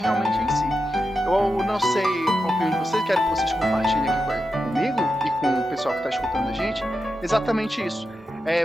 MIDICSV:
0, 0, Header, 1, 2, 480
1, 0, Start_track
1, 0, Key_signature, 2, "major"
1, 0, Tempo, 446097
1, 61, Time_signature, 4, 2, 24, 8
1, 3902, Tempo, 454545
1, 6782, Tempo, 471328
1, 7742, Tempo, 495458
1, 9010, End_track
2, 0, Start_track
2, 0, Title_t, "Grand piano"
2, 0, Program_c, 0, 0
2, 38, Note_on_c, 0, 78, 104
2, 47, Note_on_c, 0, 60, 44
2, 50, Note_on_c, 0, 45, 73
2, 161, Note_on_c, 0, 79, 63
2, 169, Note_off_c, 0, 78, 0
2, 270, Note_on_c, 0, 81, 100
2, 291, Note_off_c, 0, 79, 0
2, 439, Note_off_c, 0, 45, 0
2, 504, Note_off_c, 0, 81, 0
2, 520, Note_on_c, 0, 81, 95
2, 530, Note_on_c, 0, 50, 64
2, 746, Note_off_c, 0, 81, 0
2, 763, Note_on_c, 0, 78, 89
2, 918, Note_off_c, 0, 50, 0
2, 971, Note_off_c, 0, 60, 0
2, 987, Note_off_c, 0, 78, 0
2, 1008, Note_on_c, 0, 79, 91
2, 1017, Note_on_c, 0, 59, 40
2, 1018, Note_on_c, 0, 43, 53
2, 1244, Note_on_c, 0, 78, 94
2, 1253, Note_off_c, 0, 79, 0
2, 1400, Note_off_c, 0, 43, 0
2, 1490, Note_on_c, 0, 45, 63
2, 1712, Note_on_c, 0, 79, 84
2, 1726, Note_off_c, 0, 78, 0
2, 1873, Note_off_c, 0, 45, 0
2, 1927, Note_off_c, 0, 59, 0
2, 1936, Note_off_c, 0, 79, 0
2, 1960, Note_on_c, 0, 83, 116
2, 1968, Note_on_c, 0, 59, 49
2, 1970, Note_on_c, 0, 47, 74
2, 2200, Note_on_c, 0, 86, 108
2, 2205, Note_off_c, 0, 83, 0
2, 2357, Note_off_c, 0, 47, 0
2, 2442, Note_on_c, 0, 83, 111
2, 2448, Note_off_c, 0, 86, 0
2, 2450, Note_on_c, 0, 42, 68
2, 2666, Note_off_c, 0, 83, 0
2, 2680, Note_on_c, 0, 81, 96
2, 2800, Note_on_c, 0, 78, 77
2, 2809, Note_off_c, 0, 81, 0
2, 2838, Note_off_c, 0, 42, 0
2, 2893, Note_off_c, 0, 59, 0
2, 2925, Note_on_c, 0, 79, 82
2, 2929, Note_off_c, 0, 78, 0
2, 2930, Note_on_c, 0, 52, 59
2, 2933, Note_on_c, 0, 59, 43
2, 3073, Note_off_c, 0, 79, 0
2, 3154, Note_on_c, 0, 83, 105
2, 3318, Note_off_c, 0, 52, 0
2, 3401, Note_on_c, 0, 81, 108
2, 3406, Note_off_c, 0, 83, 0
2, 3407, Note_on_c, 0, 64, 63
2, 3625, Note_off_c, 0, 81, 0
2, 3638, Note_on_c, 0, 79, 94
2, 3768, Note_off_c, 0, 79, 0
2, 3770, Note_on_c, 0, 78, 74
2, 3797, Note_off_c, 0, 64, 0
2, 3854, Note_off_c, 0, 59, 0
2, 3888, Note_on_c, 0, 76, 102
2, 3895, Note_off_c, 0, 78, 0
2, 3897, Note_on_c, 0, 57, 47
2, 3900, Note_on_c, 0, 45, 78
2, 4036, Note_off_c, 0, 76, 0
2, 4131, Note_on_c, 0, 81, 106
2, 4284, Note_off_c, 0, 45, 0
2, 4372, Note_on_c, 0, 78, 103
2, 4376, Note_off_c, 0, 81, 0
2, 4382, Note_on_c, 0, 49, 67
2, 4609, Note_on_c, 0, 76, 83
2, 4615, Note_off_c, 0, 78, 0
2, 4764, Note_off_c, 0, 49, 0
2, 4815, Note_off_c, 0, 57, 0
2, 4853, Note_on_c, 0, 74, 82
2, 4854, Note_off_c, 0, 76, 0
2, 4862, Note_on_c, 0, 50, 65
2, 4864, Note_on_c, 0, 57, 43
2, 4999, Note_off_c, 0, 74, 0
2, 5091, Note_on_c, 0, 78, 93
2, 5245, Note_off_c, 0, 50, 0
2, 5330, Note_on_c, 0, 81, 98
2, 5335, Note_off_c, 0, 78, 0
2, 5339, Note_on_c, 0, 49, 63
2, 5556, Note_off_c, 0, 81, 0
2, 5572, Note_on_c, 0, 81, 96
2, 5720, Note_off_c, 0, 49, 0
2, 5776, Note_off_c, 0, 57, 0
2, 5813, Note_off_c, 0, 81, 0
2, 5814, Note_on_c, 0, 78, 102
2, 5821, Note_on_c, 0, 47, 64
2, 5822, Note_on_c, 0, 59, 49
2, 6173, Note_on_c, 0, 74, 68
2, 6175, Note_off_c, 0, 78, 0
2, 6204, Note_off_c, 0, 47, 0
2, 6286, Note_off_c, 0, 59, 0
2, 6295, Note_on_c, 0, 76, 84
2, 6296, Note_off_c, 0, 74, 0
2, 6301, Note_on_c, 0, 59, 61
2, 6514, Note_off_c, 0, 76, 0
2, 6530, Note_on_c, 0, 78, 83
2, 6656, Note_off_c, 0, 78, 0
2, 6658, Note_on_c, 0, 81, 72
2, 6687, Note_off_c, 0, 59, 0
2, 6776, Note_on_c, 0, 79, 80
2, 6780, Note_off_c, 0, 81, 0
2, 6785, Note_on_c, 0, 61, 38
2, 6787, Note_on_c, 0, 45, 53
2, 7013, Note_off_c, 0, 79, 0
2, 7020, Note_on_c, 0, 76, 83
2, 7161, Note_off_c, 0, 45, 0
2, 7231, Note_off_c, 0, 76, 0
2, 7250, Note_on_c, 0, 73, 72
2, 7259, Note_on_c, 0, 57, 53
2, 7368, Note_on_c, 0, 74, 62
2, 7370, Note_off_c, 0, 73, 0
2, 7485, Note_on_c, 0, 73, 67
2, 7491, Note_off_c, 0, 74, 0
2, 7636, Note_off_c, 0, 73, 0
2, 7648, Note_off_c, 0, 57, 0
2, 7702, Note_off_c, 0, 61, 0
2, 7737, Note_on_c, 0, 73, 79
2, 7745, Note_on_c, 0, 50, 48
2, 7747, Note_on_c, 0, 66, 41
2, 7748, Note_on_c, 0, 62, 37
2, 8082, Note_off_c, 0, 50, 0
2, 8132, Note_off_c, 0, 62, 0
2, 8132, Note_off_c, 0, 66, 0
2, 8223, Note_off_c, 0, 73, 0
2, 8227, Note_on_c, 0, 74, 54
2, 8236, Note_on_c, 0, 45, 49
2, 8566, Note_off_c, 0, 45, 0
2, 8695, Note_on_c, 0, 38, 42
2, 9010, Note_off_c, 0, 38, 0
2, 9010, Note_off_c, 0, 74, 0
2, 9010, End_track
0, 0, End_of_file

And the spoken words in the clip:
realmente em si. Eu não sei a opinião de vocês, quero que vocês compartilhem aqui comigo e com o pessoal que está escutando a gente. Exatamente isso. É,